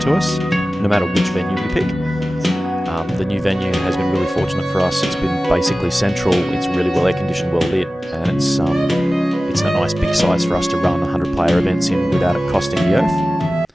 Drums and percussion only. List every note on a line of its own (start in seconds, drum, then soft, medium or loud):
0.29 snare soft
0.40 snare soft
0.52 kick loud
0.52 snare soft
0.73 snare soft
0.93 snare soft
1.16 snare loud
1.16 hi-hat pedal medium
1.58 snare soft
1.70 snare soft
1.81 kick loud
1.81 snare soft
2.22 snare soft
2.45 snare loud
2.45 hi-hat pedal medium
2.86 snare soft
2.97 snare soft
3.09 kick loud
3.09 snare soft
3.50 snare soft
3.62 snare soft
3.74 kick medium
3.74 snare loud
3.74 hi-hat pedal medium
4.15 snare soft
4.38 kick loud
4.38 snare soft
4.80 snare soft
4.92 snare soft
5.03 kick medium
5.03 snare loud
5.03 hi-hat pedal medium
5.45 snare soft
5.67 kick loud
5.67 snare soft
6.09 snare soft
6.32 kick medium
6.32 snare loud
6.32 hi-hat pedal medium
6.74 snare soft
6.96 kick loud
6.96 snare soft
7.38 snare soft
7.61 kick medium
7.61 snare loud
7.61 hi-hat pedal medium
8.03 snare soft
8.25 kick loud
8.25 snare soft
8.67 snare soft
8.90 kick medium
8.90 snare loud
8.90 hi-hat pedal medium
9.31 snare soft
9.55 kick loud
9.55 snare soft
9.96 snare soft
10.08 snare soft
10.19 kick medium
10.19 snare loud
10.19 hi-hat pedal medium
10.61 snare soft
10.84 kick loud
10.84 snare soft
11.25 snare soft
11.37 snare soft
11.48 kick medium
11.48 snare loud
11.48 hi-hat pedal medium
11.89 snare soft
12.12 kick loud
12.12 snare soft
12.54 snare soft
12.77 kick medium
12.77 snare loud
12.77 hi-hat pedal medium
13.18 snare soft
13.41 kick loud
13.41 snare soft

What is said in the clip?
to us, no matter which venue we pick. Um, the new venue has been really fortunate for us. It's been basically central. It's really well air conditioned, well lit, and it's um, it's a nice big size for us to run 100 player events in without it costing the earth.